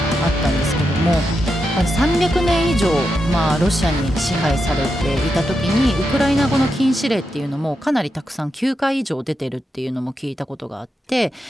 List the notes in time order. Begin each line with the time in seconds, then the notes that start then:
Already playing: D2 A2 D3 D5
0.10 D1 D2 A2 D3, snare, crash
0.28 D1 D2 A2 D3, kick
0.45 D1 D2 A2 D3, kick, snare
0.60 D1 D2 A2 D3, high tom
0.77 D1 D2 A2 D3, mid tom
0.94 D1 D2 A2 D3, floor tom
0.98 D2
1.12 A1 A2 E3 A3, kick, crash
1.28 A1 A2 E3
1.38 kick
1.45 A1 A2 E3 F5, snare, open hi-hat
1.62 A1 A2 E3 A3 G5
1.80 A1 A2 E3 F5, kick, open hi-hat
1.96 A1 A2 E3 A3, kick
2.13 A1 A2 E3, snare, open hi-hat
2.31 E2 A2 E3 C5, kick
2.46 A1 A2 E3 A3, kick, open hi-hat
2.51 C#5
2.63 A1 A2 E3
2.73 kick
2.80 A1 A2 E3, snare, open hi-hat
2.97 A1 A2 E3 A3
3.15 A1 A2 E3, kick, open hi-hat
3.30 A1 A2 E3 A3, kick
3.48 A1 A2 E3, snare, open hi-hat
3.65 A1 A2 E3, kick
3.81 D1 D2 A2 D3, kick, open hi-hat
3.99 D1 D2 A2
4.08 kick
4.16 D1 D2 A2 F5, snare, open hi-hat
4.32 D1 D2 A2 D3 F5
4.49 D1 D2 A2 F5, kick, open hi-hat
4.66 D1 D2 A2 D3, kick
4.83 D1 D2 A2, snare, open hi-hat
5.01 A1 D2 A2 C5, kick
5.17 D1 D2 A2 D3 D5, kick, snare
5.33 D1 D2 A2, snare
5.51 D1 D2 A2
5.67 D1 D2 A2 D3, snare
5.85 D1 D2 A2, kick, snare
6.01 D1 D2 A2 D3
6.19 D1 D2 A2, snare
6.35 D1 D2 A2, snare
6.52 D1 D2 A2 D3, snare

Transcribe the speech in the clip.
あったんですけども、だから300年以上、まあ、ロシアに支配されていた時に、ウクライナ語の禁止令っていうのもかなりたくさん9回以上出てるっていうのも聞いたことがあって、